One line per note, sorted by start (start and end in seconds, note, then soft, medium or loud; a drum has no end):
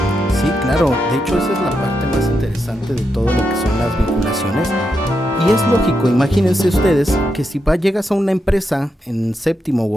0.00 0.43 G2 medium
0.00 0.27 A#2 medium
0.00 0.27 D3 medium
0.00 0.27 F3 medium
0.00 0.41 F3 loud
0.00 0.28 G3 medium
0.00 0.28 A#3 medium
0.00 0.41 A#3 loud
0.00 0.28 D4 medium
0.00 0.41 D4 loud
0.00 0.28 F4 medium
0.00 0.41 G4 loud
0.30 0.72 A#2 medium
0.30 0.71 D3 medium
0.30 0.72 G3 medium
0.30 0.73 A#3 medium
0.30 0.73 D4 medium
0.30 0.73 G4 loud
0.30 kick loud
0.30 crash medium
0.43 0.85 D2 medium
0.43 hi-hat pedal medium
0.72 0.79 D3 medium
0.72 0.79 F3 medium
0.72 0.81 G3 loud
0.72 0.79 A#3 medium
0.72 0.81 D4 medium
0.72 0.81 F4 medium
0.72 0.81 A#4 loud
0.72 kick medium
0.72 ride medium
0.85 1.27 E2 medium
0.85 1.26 D3 loud
0.85 1.26 A#3 loud
0.85 1.26 F4 medium
0.85 ride medium
0.90 1.28 G3 loud
0.90 1.28 D4 medium
0.90 1.28 F4 loud
0.90 1.28 A#4 loud
1.27 1.69 D2 loud
1.27 1.72 D3 medium
1.27 1.72 F3 medium
1.27 1.70 G3 medium
1.27 1.72 A3 medium
1.27 1.70 A#3 medium
1.27 1.70 D4 medium
1.27 1.70 F4 medium
1.27 1.71 A4 medium
1.27 hi-hat pedal medium
1.27 ride medium
1.33 1.73 G3 medium
1.33 1.73 D4 medium
1.33 1.73 F4 medium
1.33 1.73 A4 loud
1.56 ride medium
1.70 2.11 C2 medium
1.70 2.40 A#2 medium
1.70 2.40 E3 medium
1.70 2.40 G3 medium
1.70 2.41 A#3 medium
1.70 2.41 C4 medium
1.70 ride medium
1.75 2.42 G4 loud
2.12 2.53 A1 loud
2.12 2.37 A#3 medium
2.12 2.37 C4 medium
2.12 2.37 D4 medium
2.12 2.37 E4 medium
2.12 2.37 G4 medium
2.12 hi-hat pedal medium
2.12 ride medium
2.54 2.95 A#1 medium
2.54 ride medium
2.82 snare medium
2.96 3.37 C2 loud
2.96 hi-hat pedal medium
2.96 ride medium
3.24 3.63 A2 medium
3.24 3.63 C3 medium
3.24 3.63 F#3 medium
3.24 3.64 A3 medium
3.24 3.64 C4 medium
3.24 3.64 F#4 medium
3.37 3.79 D2 medium
3.37 3.62 A3 medium
3.37 3.62 C4 medium
3.37 3.62 D4 medium
3.37 3.62 E4 medium
3.37 3.63 F#4 medium
3.37 ride medium
3.65 4.07 C3 medium
3.65 4.07 F#3 medium
3.65 4.09 F#3 medium
3.65 4.07 A3 medium
3.65 4.09 C4 medium
3.65 4.08 D4 medium
3.65 4.08 A4 loud
3.65 kick loud
3.65 crash medium
3.79 4.05 E2 loud
3.79 hi-hat pedal medium
4.07 4.20 A3 medium
4.07 4.21 C4 medium
4.07 4.21 D4 medium
4.07 4.21 E4 medium
4.07 4.21 F#4 medium
4.07 muted upright bass stroke soft
4.07 ride medium
4.21 4.63 F#2 medium
4.21 4.47 F#3 medium
4.21 4.47 A3 medium
4.21 4.48 C4 medium
4.21 4.47 D4 medium
4.21 4.48 F#4 medium
4.21 4.48 A4 medium
4.21 4.49 D5 loud
4.21 ride medium
4.49 4.63 F#3 medium
4.49 4.63 A3 medium
4.49 4.65 A3 medium
4.49 4.63 C4 medium
4.49 4.66 D4 medium
4.49 4.66 F#4 medium
4.49 4.66 C5 medium
4.63 4.78 G2 loud
4.63 4.89 F#3 medium
4.63 4.89 A3 medium
4.63 4.89 C4 medium
4.63 hi-hat pedal medium
4.63 ride medium
4.68 4.92 A3 medium
4.68 4.91 D4 medium
4.68 4.91 F#4 medium
4.68 4.91 C5 loud
4.78 4.91 F#2 medium
4.78 snare soft
4.91 5.04 D2 medium
4.91 5.06 F#3 medium
4.91 5.06 A3 medium
4.91 5.07 C4 medium
4.91 5.06 D4 medium
4.91 snare medium
4.95 5.08 F#4 medium
4.95 5.08 A4 medium
4.95 5.08 D5 loud
5.05 5.30 C3 medium
5.05 6.28 G3 loud
5.05 6.28 A#3 medium
5.05 6.29 C4 loud
5.05 6.28 E4 loud
5.05 6.29 G4 loud
5.05 6.29 A#4 loud
5.05 ride medium
5.09 6.29 E5 loud
5.32 muted upright bass stroke soft
5.47 5.61 A2 loud
5.47 hi-hat pedal medium
5.47 ride medium
5.61 5.74 G2 medium
5.75 5.88 E2 medium
5.75 6.29 A#3 medium
5.75 6.29 C4 medium
5.75 6.29 D4 medium
5.75 6.29 E4 medium
5.75 6.29 G4 medium
5.75 ride medium
5.88 6.30 A#2 medium
6.04 snare medium
6.18 snare medium
6.31 6.72 G2 medium
6.31 snare medium
6.31 hi-hat pedal medium
6.46 snare medium
6.59 snare loud
6.73 6.89 F1 medium
6.73 6.89 F2 medium
6.73 6.89 C3 medium
6.73 6.89 D3 medium
6.73 6.89 A3 medium
6.73 6.90 A3 medium
6.73 6.90 C4 medium
6.73 6.91 D4 medium
6.73 6.90 D4 medium
6.73 6.91 F4 medium
6.73 6.91 G4 medium
6.73 6.90 A4 medium
6.73 6.90 C5 medium
6.73 6.90 F5 medium
6.73 kick loud
6.73 snare medium
7.08 7.27 F1 medium
7.08 7.28 F2 medium
7.08 7.28 C3 medium
7.08 7.28 D3 medium
7.08 7.26 A3 medium
7.08 7.28 A3 medium
7.08 7.27 C4 medium
7.08 7.27 D4 medium
7.08 7.27 F4 medium
7.08 7.27 G4 medium
7.08 7.29 C5 medium
7.08 kick loud
7.08 snare medium
7.08 crash medium
7.12 7.30 D4 medium
7.12 7.30 A4 medium
7.12 7.30 F5 medium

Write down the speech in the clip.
Sí, claro. De hecho, esa es la parte más interesante de todo lo que son las vinculaciones. Y es lógico, imagínense ustedes que si va, llegas a una empresa en séptimo u